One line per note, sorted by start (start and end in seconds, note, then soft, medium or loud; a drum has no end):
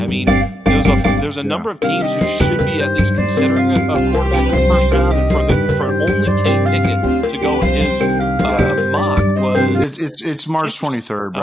0.00 0.25 G2 loud
0.00 0.26 D#3 soft
0.00 0.25 G3 medium
0.00 0.25 D4 medium
0.00 0.27 G4 medium
0.08 high bongo soft
0.08 high conga medium
0.08 maracas soft
0.26 0.42 G1 medium
0.26 0.39 G3 loud
0.26 0.39 C4 medium
0.26 0.39 D4 loud
0.26 0.40 D5 loud
0.26 0.40 F5 loud
0.26 0.40 G5 medium
0.26 low bongo medium
0.26 high conga loud
0.26 claves loud
0.26 maracas medium
0.66 0.80 G1 loud
0.66 0.78 G3 medium
0.66 0.78 C4 loud
0.66 0.78 D4 medium
0.66 0.78 D5 medium
0.66 0.78 F5 loud
0.66 0.78 G5 medium
0.66 low bongo medium
0.66 high conga loud
0.66 claves medium
0.66 maracas loud
0.85 1.00 G1 loud
0.85 0.97 G3 loud
0.85 0.98 C4 loud
0.85 0.97 D4 loud
0.85 0.98 D5 medium
0.85 0.98 F5 medium
0.85 0.98 G5 medium
0.85 low bongo medium
0.85 high conga loud
0.85 claves loud
0.85 maracas loud
1.04 1.19 G1 loud
1.04 1.17 G3 medium
1.04 1.17 C4 medium
1.04 1.17 D4 medium
1.04 1.17 D5 medium
1.04 1.17 F5 medium
1.04 1.17 G5 medium
1.04 low bongo medium
1.04 high conga loud
1.04 claves loud
1.04 maracas loud
1.81 2.20 C3 medium
1.81 2.18 D#3 medium
1.81 2.19 G3 medium
1.81 2.20 D4 medium
1.81 2.20 G4 medium
1.81 2.04 F5 loud
1.81 cowbell loud
1.81 high conga soft
1.81 claves medium
1.81 maracas medium
2.01 2.20 G4 medium
2.01 2.40 D#5 loud
2.01 high conga soft
2.01 maracas soft
2.20 2.39 D#3 soft
2.20 2.39 G3 soft
2.20 2.40 C4 medium
2.20 2.39 D4 medium
2.20 2.38 G4 medium
2.20 cowbell medium
2.20 high conga loud
2.20 maracas medium
2.39 2.94 G2 medium
2.39 2.58 D#3 medium
2.39 2.58 G3 medium
2.39 2.58 D4 medium
2.39 2.58 G4 medium
2.39 2.78 G4 medium
2.39 2.77 B4 loud
2.39 cowbell medium
2.39 high conga loud
2.39 low conga medium
2.39 claves medium
2.39 maracas soft
2.58 muted nylon-string guitar stroke medium
2.58 cowbell loud
2.58 high conga soft
2.58 low conga medium
2.58 maracas medium
2.78 2.96 D#3 medium
2.78 2.97 G3 medium
2.78 2.97 D4 medium
2.78 2.97 G4 medium
2.78 3.20 C5 loud
2.78 high conga soft
2.78 maracas soft
2.97 3.89 G2 medium
2.97 3.36 D#3 medium
2.97 3.36 G3 medium
2.97 3.36 D4 medium
2.97 3.37 G4 medium
2.97 cowbell medium
2.97 high conga medium
2.97 claves medium
2.97 maracas medium
3.18 3.36 C5 medium
3.18 3.59 D5 medium
3.18 high conga medium
3.18 maracas soft
3.36 3.74 C3 medium
3.36 3.74 F3 medium
3.36 3.75 C4 medium
3.36 3.56 C4 medium
3.36 3.75 D4 medium
3.36 3.75 G4 medium
3.36 cowbell loud
3.36 high conga soft
3.36 maracas medium
3.56 3.94 F4 medium
3.56 4.15 F5 loud
3.56 high conga soft
3.56 maracas soft
3.75 3.94 F3 soft
3.75 3.94 C4 medium
3.75 3.94 D4 medium
3.75 3.93 G4 medium
3.75 cowbell medium
3.75 high conga loud
3.75 claves medium
3.75 maracas medium
3.94 4.49 C2 loud
3.94 4.12 F3 medium
3.94 4.13 C4 medium
3.94 4.13 D4 medium
3.94 4.13 F4 medium
3.94 4.13 G4 medium
3.94 4.32 C5 medium
3.94 high conga soft
3.94 maracas soft
4.13 4.43 G4 loud
4.13 muted nylon-string guitar stroke medium
4.13 cowbell loud
4.13 high conga soft
4.13 maracas medium
4.33 4.51 F3 medium
4.33 4.52 C4 medium
4.33 4.52 D4 medium
4.33 4.52 G4 medium
4.33 high conga soft
4.33 claves medium
4.33 maracas soft
4.43 4.53 B4 loud
4.52 5.44 C2 loud
4.52 4.91 F3 medium
4.52 4.91 C4 medium
4.52 4.91 D4 soft
4.52 4.71 F4 medium
4.52 4.91 G4 medium
4.52 4.82 C5 loud
4.52 cowbell medium
4.52 high conga medium
4.52 maracas medium
4.72 5.09 C4 loud
4.72 high conga medium
4.72 maracas soft
4.91 5.29 C3 medium
4.91 5.28 D#3 medium
4.91 5.28 G3 medium
4.91 5.29 D4 medium
4.91 5.30 G4 medium
4.91 5.13 F5 medium
4.91 cowbell loud
4.91 high conga soft
4.91 claves medium
4.91 maracas medium
5.10 5.29 G4 medium
5.10 5.52 D#5 loud
5.10 high conga soft
5.10 maracas soft
5.29 5.48 D#3 soft
5.29 5.49 G3 medium
5.29 5.49 C4 medium
5.29 5.49 D4 medium
5.29 5.48 G4 medium
5.29 cowbell medium
5.29 high conga loud
5.29 maracas medium
5.49 6.04 G2 loud
5.49 5.67 D#3 medium
5.49 5.68 G3 medium
5.49 5.68 D4 medium
5.49 5.68 G4 medium
5.49 5.87 G4 medium
5.49 5.84 B4 loud
5.49 cowbell medium
5.49 high conga loud
5.49 low conga medium
5.49 claves medium
5.49 maracas soft
5.68 muted nylon-string guitar stroke medium
5.68 cowbell medium
5.68 high conga soft
5.68 low conga medium
5.68 maracas medium
5.82 5.91 D5 medium
5.87 6.05 D#3 medium
5.87 6.06 G3 medium
5.87 6.06 D4 medium
5.87 6.06 G4 medium
5.87 6.29 C5 loud
5.87 high conga soft
5.87 maracas soft
6.06 6.98 G2 medium
6.06 6.45 D#3 medium
6.06 6.45 G3 medium
6.06 6.45 D4 medium
6.06 6.46 G4 medium
6.06 cowbell medium
6.06 high conga medium
6.06 claves medium
6.06 maracas medium
6.26 6.45 C5 medium
6.26 6.67 D5 loud
6.26 high conga medium
6.26 maracas soft
6.45 6.83 C3 medium
6.45 6.82 F3 medium
6.45 6.84 C4 medium
6.45 6.65 C4 medium
6.45 6.84 D4 medium
6.45 6.84 G4 medium
6.45 cowbell medium
6.45 high conga soft
6.45 maracas medium
6.66 7.03 F4 medium
6.66 7.24 F5 medium
6.66 high conga soft
6.66 maracas soft
6.84 7.03 F3 medium
6.84 7.03 C4 soft
6.84 7.02 D4 soft
6.84 cowbell medium
6.84 high conga medium
6.84 claves medium
6.84 maracas medium
7.03 7.58 D2 medium
7.03 7.22 F3 medium
7.03 7.22 C4 medium
7.03 7.22 D4 medium
7.03 7.22 F4 medium
7.03 7.22 G4 medium
7.03 7.42 C5 medium
7.03 high conga soft
7.03 maracas soft
7.23 7.51 G4 medium
7.23 muted nylon-string guitar stroke medium
7.23 cowbell loud
7.23 high conga soft
7.23 maracas medium
7.41 7.59 F3 medium
7.41 7.60 C4 medium
7.41 7.61 D4 medium
7.41 7.61 G4 medium
7.41 7.62 G4 medium
7.41 high conga soft
7.41 claves medium
7.41 maracas soft
7.52 7.62 B4 loud
7.60 8.53 C2 medium
7.60 7.99 F3 medium
7.60 8.00 C4 medium
7.60 8.00 D4 medium
7.60 7.81 F4 medium
7.60 8.00 G4 medium
7.60 7.91 C5 loud
7.60 cowbell medium
7.60 high conga medium
7.60 maracas medium
7.81 8.19 C4 loud
7.81 high conga medium
7.81 maracas soft
7.99 8.38 C3 medium
7.99 8.37 D#3 medium
7.99 8.38 G3 medium
7.99 8.39 D4 medium
7.99 8.39 G4 medium
7.99 8.21 G5 loud
7.99 cowbell loud
7.99 high conga soft
7.99 claves medium
7.99 maracas medium
8.20 8.39 G4 medium
8.20 8.60 F5 loud
8.20 high conga soft
8.20 maracas soft
8.38 8.58 D#3 soft
8.38 8.58 G3 soft
8.38 8.58 C4 medium
8.38 8.57 D4 medium
8.38 8.57 G4 medium
8.38 cowbell medium
8.38 high conga loud
8.38 maracas medium
8.58 9.13 G2 medium
8.58 8.77 D#3 medium
8.58 8.78 G3 medium
8.58 8.77 D4 medium
8.58 8.77 G4 medium
8.58 8.96 G4 medium
8.58 8.99 C5 loud
8.58 cowbell medium
8.58 high conga loud
8.58 low conga medium
8.58 claves medium
8.58 maracas soft
8.78 muted nylon-string guitar stroke medium
8.78 cowbell medium
8.78 high conga soft
8.78 maracas medium
8.97 9.15 D#3 medium
8.97 9.16 G3 medium
8.97 9.16 D4 medium
8.97 9.16 G4 medium
8.97 9.38 D5 loud
8.97 high conga soft
8.97 maracas soft
9.16 9.84 G2 medium
9.16 9.55 D#3 medium
9.16 9.55 G3 medium
9.16 9.55 D4 medium
9.16 9.56 G4 medium
9.16 cowbell medium
9.16 high conga medium
9.16 claves medium
9.16 maracas medium
9.36 9.55 C5 medium
9.36 9.55 D#5 medium
9.36 maracas soft
9.55 9.84 C3 medium
9.55 9.84 F3 medium
9.55 9.74 C4 medium
9.55 9.84 C4 medium
9.55 9.84 D4 medium
9.55 9.84 G4 medium
9.55 9.64 G5 loud
9.55 cowbell loud
9.55 high conga soft
9.55 maracas medium
9.75 9.84 F4 medium
9.75 9.84 F5 medium
9.75 high conga soft
9.75 maracas soft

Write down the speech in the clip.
I mean, there's a there's a yeah. number of teams who should be at least considering a, a quarterback in the 1st mm-hmm. round, and for the for only Kenny Pickett to go in his yeah. uh, mock was it's it's, it's March 23rd, bro.